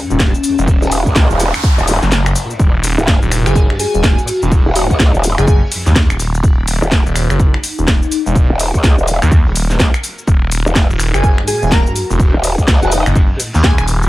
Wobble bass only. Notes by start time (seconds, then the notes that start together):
0.82 D#1
1.06 C#2
1.30 D#1
1.78 D#1
2.98 D#1
4.66 D#1
4.90 C#2
5.14 D#1
6.82 D#1
8.50 D#1
8.74 C#2
8.98 D#1
9.79 C#2
10.66 D#1
12.34 D#1
12.58 C#2
12.82 D#1